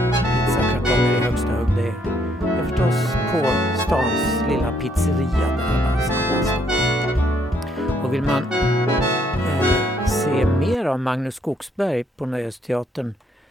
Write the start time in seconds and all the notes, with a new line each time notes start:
Already playing: B1 A2 C#3 F#3 A3 B3 C#4 F#4
0.12 G#3 E4 A4 C#5 G#5
0.21 E1 A2 E3 F#3 A3 B3 C#4 F#4 C#5 E5 A5
0.46 A3 C#4 E4 F#4 B4
0.58 F#1 A2 E3 F#3 A3 B3 C#4 F#4 C#5 E5 A5
0.82 B3 D4 F#4 G#4 B4 F#5
0.94 B1 G#2 D3 F#3 G#3 B3 D4 F#4 B4
1.19 B3 D4 F#4 G#4 B4 F#5
1.31 D2 G#2 F#3 B3 D4 F#4 G#4 D5
1.68 G2 F3 B3 E4 F4
2.04 E2 G2 F3 G3 B3 E4 F4 A4
2.40 F#2 E3 F#3 A3 C#4 E4 F#4 A4
2.45 C#4 F#4 E5
2.53 E2
2.64 C#2 A3 C#4 F#4
2.70 E4 A4 C#5 F#5
2.77 F#2 B2 E3 A3 C#4
3.03 C#3 E3 G#3 F#4 C#5 E5 G#5
3.14 F#2 A2 E3 A3 C#4
3.38 C#3 E3 A3 F#4 C#5 E5 A5
3.50 F#2 E3 F#3 A3 C#4 E4 A4
3.74 C#3 E3 A3 F#4 C#5 E5 A5
3.86 E2 D3 E3 G3 A#3 D4 G4 D5 E5 A#5
4.10 G3 A#3 D4 E4 A#4
4.23 D2 E3 A#3 D4 G4
4.48 F3 A#3 C#4 D#4 A#4
4.60 D#2 D#3 F3 C#4 D#4 F4 G4
4.96 F2 D#3 C#4 F4 G4
5.32 D2 D3 F3 G3 A3 C4 E4 F4 A4 E5
5.57 A3 C4 F4 A4 E5 F5
5.68 B1 D3 G3 C4 F4
5.94 A3 C4 F4 G4 C5 E5 G5
6.05 A1 C3 D3 F3 G3 A3 C4 F4 C5 E5 A5
6.30 F3 C4 D4 E4 G4
6.42 G1 C3 D3 F3 G3 A3 C4 F4 C5 E5 A5
6.67 A3 D4 F#4 A4 B4 F#5
6.78 B1 B2 D3 A3 B3 D4 F#4
7.03 A3 D4 F#4 A4 B4 F#5
7.15 D2 B2 F#3 A3 B3 D4 F#4 A4 D5
7.52 E2 E3 G#3 B3 D4 E4 G#4
7.76 G#3 B3 D4 E4 B4
7.88 G#2 E3 B3 D4 G#4
8.24 A2 C#3 F#3 B3 C#4 E4 F#4 A4 B4 E5
8.49 F#3 C#4 E4 F#4 B4 C#5 F#5
8.61 A2 B2 F#3 B3 C#4
8.86 G#3 A3 C#4 E4 F#4 A4 B4 C#5 G#5
8.98 A2 C#3 E3 F#3 A3 B3 C#4 F#4 C#5 E5 A5
9.33 F#2 A2 F#3 B3 C#4 E4 F#4 B4 E5
9.58 F#3 A3 C#4 E4 F#4 G#4 B4 C#5 F#5
9.70 A2 F#3 B3 C#4
9.96 G#3 E4 A4 C#5 G#5
10.07 G#2 A2 E3 F#3 B3 C#4 F#4 A4 C#5 E5 A5
10.31 A#3 D4 E4 F#4 C#5
10.43 F#2 D3 E3 F#3 A#3 D4 E4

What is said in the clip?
pizzakartonger i högsta hugg. Det är förstås på stans lilla pizzeria där alla har samlats. Då. Och vill man eh, se mer av Magnus Skogsberg på Nöjesteatern